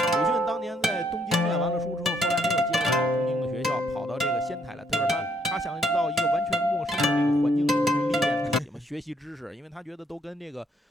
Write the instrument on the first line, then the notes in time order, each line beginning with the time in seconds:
guzheng
Already playing: G5 A5 C6
0.00 D5 F5
0.07 C5
0.12 A4
0.84 G5
1.31 F3 F5
2.06 D5
2.21 F5
2.30 F5
2.37 F5
2.44 F5
2.50 F5
2.58 F5
2.73 D5 C6
2.77 G5 A5
2.85 C3 D5 F5
2.92 C5
3.65 C5
4.20 F5
4.93 F5
5.09 G5
5.45 G5
5.83 F5
6.17 F5
6.53 F5
6.89 A5 C6
6.94 G5
6.98 D3 F5
7.03 D5
7.69 C5
7.87 C5
8.14 F5
8.22 D5
8.53 C3 C5